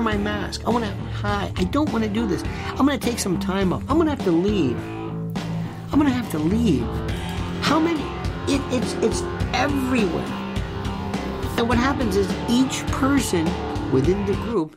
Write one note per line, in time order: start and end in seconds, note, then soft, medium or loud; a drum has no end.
0.00 0.11 D2 medium
0.00 0.11 A2 medium
0.00 0.11 D3 medium
0.12 0.32 D1 medium
0.12 0.40 D2 medium
0.12 0.40 A2 medium
0.12 0.40 D3 medium
0.12 kick loud
0.12 open hi-hat soft
0.42 0.61 D1 medium
0.42 0.68 D2 medium
0.42 0.68 A2 medium
0.70 0.90 D1 medium
0.70 0.97 D2 medium
0.70 0.97 A2 medium
0.70 snare loud
0.70 open hi-hat medium
0.99 1.20 C2 medium
0.99 1.25 D2 medium
0.99 1.26 A2 medium
1.28 1.48 D1 medium
1.28 1.54 D2 medium
1.28 1.55 A2 medium
1.28 kick medium
1.28 open hi-hat medium
1.57 1.77 D1 medium
1.57 1.84 D2 medium
1.57 1.84 A2 medium
1.57 kick medium
1.86 2.07 D1 medium
1.86 2.13 D2 medium
1.86 2.13 A2 medium
1.86 snare loud
1.86 open hi-hat medium
2.15 2.36 D1 medium
2.15 2.43 D2 medium
2.15 2.43 A2 medium
2.15 2.43 D3 medium
2.44 2.64 E1 medium
2.44 2.72 C3 medium
2.44 2.72 G3 medium
2.44 2.72 C4 medium
2.44 kick loud
2.44 open hi-hat soft
2.74 2.94 E1 medium
2.74 3.00 C3 medium
2.74 3.00 G3 medium
3.03 3.22 E1 medium
3.03 3.29 C3 medium
3.03 3.29 G3 medium
3.03 snare loud
3.03 open hi-hat soft
3.32 3.51 D1 medium
3.32 3.58 C3 medium
3.32 3.58 G3 medium
3.61 3.81 E1 medium
3.61 3.87 C3 medium
3.61 3.87 G3 medium
3.61 kick medium
3.61 open hi-hat soft
3.90 4.10 E1 medium
3.90 4.16 C3 medium
3.90 4.16 G3 medium
3.90 kick medium
4.19 4.39 G1 medium
4.19 4.45 C3 medium
4.19 4.45 G3 medium
4.19 snare loud
4.19 open hi-hat medium
4.48 4.68 A1 medium
4.48 4.75 A2 medium
4.48 4.75 E3 medium
4.48 4.76 A3 medium
4.48 kick loud
4.77 4.96 A1 medium
4.77 5.04 A2 medium
4.77 5.05 E3 medium
4.77 5.05 A3 medium
4.77 open hi-hat soft
5.06 5.26 A1 medium
5.06 5.33 A2 medium
5.06 5.33 E3 medium
5.35 5.55 A1 medium
5.35 5.62 A2 medium
5.35 5.62 E3 medium
5.35 snare loud
5.35 open hi-hat medium
5.65 5.84 G1 medium
5.65 5.91 A2 medium
5.65 5.91 E3 medium
5.93 6.13 A1 medium
5.93 6.20 A2 medium
5.93 6.20 E3 medium
5.93 kick medium
5.93 high tom medium
6.07 high tom soft
6.22 6.43 A1 medium
6.22 6.49 A2 medium
6.22 6.49 E3 medium
6.22 snare medium
6.36 snare medium
6.50 6.72 A1 medium
6.50 6.77 A2 medium
6.50 6.77 E3 medium
6.50 mid tom medium
6.65 snare medium
6.80 7.00 A1 medium
6.80 7.08 A2 medium
6.80 7.08 E3 medium
6.80 7.08 A3 loud
6.80 floor tom medium
6.95 floor tom medium
7.08 7.28 F1 medium
7.08 7.38 F2 medium
7.08 7.39 C3 loud
7.08 7.39 F3 loud
7.08 kick loud
7.08 crash loud
7.37 7.57 F1 medium
7.37 7.67 F2 medium
7.37 7.68 C3 medium
7.37 7.68 F3 loud
7.37 kick medium
7.37 ride medium
7.52 snare soft
7.66 7.95 F2 medium
7.66 7.87 F2 medium
7.66 7.96 C3 loud
7.66 7.97 F3 loud
7.66 snare loud
7.66 ride medium
7.96 8.16 C2 medium
7.96 8.24 F2 medium
7.96 8.24 C3 medium
7.96 8.25 F3 medium
7.96 ride medium
8.24 8.44 F1 medium
8.24 8.54 F2 medium
8.24 8.55 C3 loud
8.24 8.55 F3 medium
8.24 kick loud
8.24 ride loud
8.54 8.73 A1 medium
8.54 8.82 F2 medium
8.54 8.83 C3 loud
8.54 8.83 F3 loud
8.54 kick medium
8.54 ride medium
8.82 9.02 F1 medium
8.82 9.11 F2 medium
8.82 9.11 C3 medium
8.82 9.12 F3 medium
8.82 snare loud
8.82 ride loud
9.11 9.31 C2 medium
9.11 9.40 F2 medium
9.11 9.40 C3 medium
9.11 9.40 F3 loud
9.11 kick medium
9.11 ride medium
9.40 9.60 C2 medium
9.40 9.69 C3 medium
9.40 9.69 G3 loud
9.40 9.70 C4 medium
9.40 kick loud
9.40 ride loud
9.68 9.88 C2 medium
9.68 9.96 C3 medium
9.68 9.96 G3 medium
9.68 9.97 C4 loud
9.68 kick medium
9.68 ride medium
9.97 10.18 C2 medium
9.97 10.25 C3 loud
9.97 10.26 G3 loud
9.97 10.27 C4 loud
9.97 snare loud
9.97 ride loud
10.26 10.48 G1 medium
10.26 10.55 C3 medium
10.26 10.56 G3 medium
10.26 10.56 C4 medium
10.26 ride medium
10.56 10.75 C2 medium
10.56 10.83 C3 medium
10.56 10.84 G3 medium
10.56 10.85 C4 medium
10.56 kick loud
10.56 ride loud
10.84 11.04 E1 medium
10.84 11.12 C3 loud
10.84 11.13 G3 loud
10.84 11.13 C4 loud
10.84 kick medium
10.84 ride medium
11.13 11.33 C2 loud
11.13 11.42 C3 medium
11.13 11.42 G3 medium
11.13 11.43 C4 loud
11.13 snare loud
11.13 ride loud
11.43 11.62 G1 medium
11.43 11.71 C3 medium
11.43 11.71 G3 medium
11.43 11.71 C4 medium
11.43 kick medium
11.43 ride medium
11.71 11.91 D1 loud
11.71 12.01 D2 medium
11.71 12.01 A2 loud
11.71 12.02 D3 loud
11.71 kick loud
11.71 ride loud
12.01 12.20 D1 medium
12.01 12.29 D2 medium
12.01 12.30 A2 medium
12.01 12.31 D3 loud
12.01 kick medium
12.01 ride medium
12.16 snare soft
12.30 12.58 D2 medium
12.30 12.50 D2 loud
12.30 12.59 A2 loud
12.30 12.59 D3 loud
12.30 snare loud
12.30 ride loud
12.59 12.79 A1 medium
12.59 12.86 D2 medium
12.59 12.87 A2 medium
12.59 12.87 D3 medium
12.59 ride medium
12.87 13.07 D1 medium
12.87 13.17 D2 medium
12.87 13.17 A2 medium
12.87 13.17 D3 loud
12.87 kick loud
12.87 ride loud
13.17 13.36 F#1 medium
13.17 13.44 D2 medium
13.17 13.45 A2 medium
13.17 13.45 D3 loud
13.17 kick medium
13.17 ride medium
13.45 13.65 D1 medium
13.45 13.73 D2 medium
13.45 13.74 A2 medium
13.45 13.74 D3 loud
13.45 snare loud
13.45 ride loud
13.74 13.94 A1 medium
13.74 14.02 D2 medium
13.74 14.02 A2 medium
13.74 14.03 D3 medium
13.74 kick medium
13.74 ride medium
14.03 14.23 C2 loud
14.03 14.31 C3 loud
14.03 14.31 G3 loud
14.03 14.32 C4 loud
14.03 kick loud
14.03 ride loud
14.32 14.52 C2 medium
14.32 14.55 C3 medium
14.32 14.55 G3 loud
14.32 14.55 C4 medium
14.32 kick medium
14.32 ride medium
14.49 snare soft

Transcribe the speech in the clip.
my mask. I want to hide. I don't want to do this. I'm going to take some time off. I'm going to have to leave. I'm going to have to leave. How many? It, it's it's everywhere. And what happens is each person within the group.